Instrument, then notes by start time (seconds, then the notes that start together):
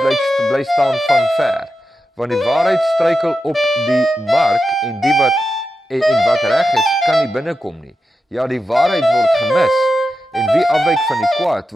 soprano saxophone
0.10 D5
0.19 C#5
0.68 F5
0.83 E5
0.93 D5
1.08 F5
1.19 E5
2.31 B4
2.42 D5
2.56 F5
2.66 E5
3.55 D5
3.88 D#5
4.28 F5
4.63 G5
5.03 G5
5.37 A5
6.02 D#5
6.11 E5
6.18 F5
6.27 E5
6.35 D5
6.50 E5
6.61 F5
6.76 A5
6.86 G5
7.01 F5
7.12 E5
8.75 F5
8.86 D5
9.02 E5
9.11 F5
9.24 E5
9.34 D5
9.50 C5
10.34 G5
10.48 E5
10.58 F5
10.74 F#5
10.83 G5
10.96 A5
11.08 A#5
11.22 F5
11.32 D5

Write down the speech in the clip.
bly bly staan van ver, want die waarheid struikel op die mark en die wat en, en wat reg is, kan nie binnekom nie. Ja, die waarheid word gemis en wie afwyk van die kwaad